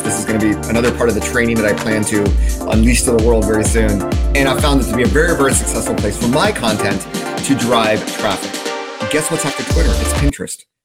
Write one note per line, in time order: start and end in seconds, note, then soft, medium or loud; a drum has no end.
0.00 2.22 D2 medium
0.00 0.38 D3 medium
0.00 0.36 C4 medium
0.00 0.38 G4 medium
0.00 0.38 F5 medium
0.05 0.20 D3 medium
0.05 0.20 A#3 medium
0.05 0.20 D4 medium
0.05 0.20 F4 medium
0.05 0.20 G4 medium
0.05 0.20 G5 loud
0.05 cabasa soft
0.16 open hi-hat loud
0.28 0.38 D3 medium
0.28 0.38 A#3 medium
0.28 0.38 D4 medium
0.28 0.38 F4 medium
0.28 0.38 G4 medium
0.28 0.38 F5 medium
0.28 cabasa medium
0.40 0.72 D3 medium
0.40 2.24 D3 medium
0.40 0.72 A#3 medium
0.40 2.24 A#3 medium
0.40 0.72 D4 medium
0.40 0.72 G4 medium
0.40 2.24 G4 medium
0.40 2.24 D5 medium
0.40 cabasa medium
0.52 cabasa soft
0.63 open hi-hat medium
0.74 1.18 D3 medium
0.74 1.18 A#3 medium
0.74 1.18 D4 medium
0.74 1.18 G4 medium
0.74 cabasa medium
0.86 clap loud
0.86 cabasa medium
0.98 cabasa soft
1.10 open hi-hat loud
1.21 1.36 D3 medium
1.21 1.36 A#3 medium
1.21 1.36 D4 medium
1.21 1.36 G4 medium
1.21 cabasa medium
1.33 cabasa medium
1.45 cabasa soft
1.56 1.65 D3 medium
1.56 1.65 A#3 medium
1.56 1.65 D4 medium
1.56 1.65 A4 medium
1.56 open hi-hat loud
1.68 1.82 D3 medium
1.68 1.82 A#3 medium
1.68 1.82 D4 medium
1.68 1.82 A#4 medium
1.68 cabasa medium
1.79 clap loud
1.79 cabasa medium
1.91 2.06 D3 loud
1.91 2.06 A#3 medium
1.91 2.06 D4 medium
1.91 2.06 A#4 loud
1.91 cabasa soft
2.03 open hi-hat medium
2.14 2.24 D3 medium
2.14 2.24 A#3 medium
2.14 2.24 D4 medium
2.14 2.24 A4 medium
2.14 cabasa medium
2.26 8.73 D2 medium
2.26 8.73 D3 medium
2.26 2.58 C4 medium
2.26 7.80 C4 medium
2.26 2.58 D4 medium
2.26 2.58 F4 medium
2.26 5.94 F4 medium
2.26 5.94 E5 medium
2.26 kick loud
2.26 snare soft
2.26 closed hi-hat medium
2.26 riser medium
2.37 closed hi-hat soft
2.49 open hi-hat loud
2.61 3.04 C4 medium
2.61 3.04 D4 medium
2.61 3.04 F4 medium
2.61 3.04 A4 medium
2.61 3.04 D5 medium
2.61 closed hi-hat medium
2.72 kick loud
2.72 snare soft
2.72 closed hi-hat medium
2.84 closed hi-hat soft
2.95 open hi-hat loud
3.07 3.22 C4 medium
3.07 3.22 D4 medium
3.07 3.22 F4 medium
3.07 3.22 A4 medium
3.07 3.22 D5 medium
3.07 closed hi-hat medium
3.19 kick loud
3.19 snare medium
3.19 closed hi-hat medium
3.30 closed hi-hat soft
3.42 3.51 C4 medium
3.42 3.51 D4 medium
3.42 3.51 F4 medium
3.42 3.51 A4 medium
3.42 3.51 E5 medium
3.42 open hi-hat loud
3.54 3.69 C4 medium
3.54 3.69 D4 medium
3.54 3.69 F4 medium
3.54 3.69 A4 medium
3.54 3.69 F5 medium
3.54 closed hi-hat medium
3.65 kick loud
3.65 snare medium
3.65 closed hi-hat medium
3.77 3.92 C4 loud
3.77 3.92 D4 medium
3.77 3.92 F4 medium
3.77 3.92 A4 medium
3.77 3.92 F5 loud
3.77 closed hi-hat soft
3.89 open hi-hat loud
4.00 4.10 C4 medium
4.00 4.10 D4 medium
4.00 4.10 F4 medium
4.00 4.10 A4 medium
4.00 4.10 E5 medium
4.00 closed hi-hat medium
4.12 4.44 D4 medium
4.12 4.44 F4 medium
4.12 4.44 A4 medium
4.12 4.44 D5 medium
4.12 kick loud
4.12 snare medium
4.12 closed hi-hat medium
4.24 closed hi-hat soft
4.35 open hi-hat loud
4.47 4.90 C4 medium
4.47 4.90 D4 medium
4.47 4.91 F4 medium
4.47 4.91 A4 medium
4.47 4.91 D5 medium
4.47 closed hi-hat medium
4.58 kick loud
4.58 snare medium
4.58 closed hi-hat medium
4.70 closed hi-hat soft
4.82 open hi-hat loud
4.93 5.08 C4 medium
4.93 5.08 D4 medium
4.93 5.08 F4 medium
4.93 5.08 A4 medium
4.93 5.08 D5 medium
4.93 closed hi-hat medium
5.05 kick loud
5.05 snare medium
5.05 closed hi-hat medium
5.17 closed hi-hat soft
5.28 5.37 C4 medium
5.28 5.37 D4 medium
5.28 5.37 F4 medium
5.28 5.37 A4 medium
5.28 5.37 E5 medium
5.28 open hi-hat loud
5.40 5.55 C4 medium
5.40 5.55 D4 medium
5.40 5.55 F4 medium
5.40 5.55 A4 medium
5.40 5.55 F5 medium
5.40 closed hi-hat medium
5.51 kick loud
5.51 snare medium
5.51 closed hi-hat medium
5.63 5.78 C4 loud
5.63 5.78 D4 medium
5.63 5.78 F4 medium
5.63 5.78 A4 medium
5.63 5.78 F5 loud
5.63 closed hi-hat soft
5.75 open hi-hat loud
5.86 5.96 C4 medium
5.86 5.96 D4 medium
5.86 5.96 F4 medium
5.86 5.96 A4 medium
5.86 5.96 E5 medium
5.86 closed hi-hat medium
5.98 6.30 A#3 medium
5.98 6.30 D4 medium
5.98 6.30 F4 medium
5.98 6.30 G4 medium
5.98 7.82 G4 medium
5.98 6.30 D5 medium
5.98 7.82 F5 medium
5.98 kick loud
5.98 snare medium
5.98 closed hi-hat soft
6.10 closed hi-hat soft
6.21 snare medium
6.21 open hi-hat loud
6.33 6.77 A#3 medium
6.33 6.77 D4 medium
6.33 6.77 F4 medium
6.33 6.77 G4 medium
6.33 6.77 D5 medium
6.33 closed hi-hat medium
6.44 kick loud
6.44 snare medium
6.44 closed hi-hat soft
6.56 closed hi-hat soft
6.68 snare medium
6.68 open hi-hat loud
6.79 6.94 A#3 medium
6.79 6.94 D4 medium
6.79 6.94 F4 medium
6.79 6.94 G4 medium
6.79 6.94 D5 medium
6.79 closed hi-hat medium
6.91 kick loud
6.91 snare medium
6.91 closed hi-hat medium
7.03 closed hi-hat soft
7.14 7.23 A#3 medium
7.14 7.23 D4 medium
7.14 7.23 F4 medium
7.14 7.23 G4 medium
7.14 7.23 F5 medium
7.14 snare medium
7.14 open hi-hat loud
7.26 7.41 A#3 medium
7.26 7.41 D4 medium
7.26 7.41 F4 medium
7.26 7.41 G4 medium
7.26 7.41 G5 medium
7.26 closed hi-hat medium
7.37 kick loud
7.37 snare medium
7.37 closed hi-hat soft
7.49 7.64 A#3 loud
7.49 7.64 D4 medium
7.49 7.64 F4 medium
7.49 7.64 G4 medium
7.49 7.64 G5 loud
7.49 closed hi-hat soft
7.61 snare medium
7.61 open hi-hat loud
7.72 7.82 A#3 medium
7.72 7.82 D4 medium
7.72 7.82 F4 medium
7.72 7.82 G4 medium
7.72 7.82 F5 medium
7.72 closed hi-hat medium
7.84 8.76 A#3 medium
7.84 8.16 D4 medium
7.84 8.76 G4 medium
7.84 8.16 G4 medium
7.84 8.16 A#4 medium
7.84 8.76 D5 medium
7.84 kick loud
7.84 snare medium
7.84 closed hi-hat soft
7.96 snare medium
7.96 closed hi-hat soft
8.07 snare medium
8.07 open hi-hat loud
8.19 8.63 D4 medium
8.19 8.63 G4 medium
8.19 8.63 A#4 medium
8.19 snare medium
8.19 closed hi-hat soft
8.31 kick loud
8.31 snare loud
8.31 closed hi-hat soft
8.42 snare medium
8.42 closed hi-hat soft
8.54 snare loud
8.54 open hi-hat loud
8.65 8.80 D4 medium
8.65 8.80 G4 medium
8.65 8.80 A#4 medium
8.65 snare medium
8.65 closed hi-hat soft
9.00 9.32 D4 medium
9.00 9.32 G4 medium
9.00 9.32 C5 loud
9.35 9.67 D4 medium
9.35 9.67 G4 medium
9.35 9.67 D5 medium
9.47 snare medium
9.58 snare medium
9.70 10.03 D2 medium
9.70 10.30 D3 medium
9.70 10.30 A3 medium
9.70 10.02 C4 medium
9.70 10.30 C4 medium
9.70 10.02 D4 medium
9.70 10.02 F4 medium
9.70 10.30 F4 medium
9.70 10.02 A4 medium
9.70 10.02 D5 medium
9.70 10.30 E5 medium
9.70 kick loud
9.70 closed hi-hat medium
9.70 ride medium
9.70 crash loud
9.70 downlifter medium
9.70 cabasa medium
9.82 closed hi-hat soft
9.82 cabasa soft
9.93 open hi-hat loud
10.05 10.30 D2 loud
10.05 10.30 C4 medium
10.05 10.30 D4 medium
10.05 10.30 F4 medium
10.05 10.30 A4 medium
10.05 10.30 D5 medium
10.05 closed hi-hat medium
10.05 cabasa medium
10.16 kick loud
10.16 clap loud
10.16 closed hi-hat medium
10.16 ride medium
10.16 cabasa medium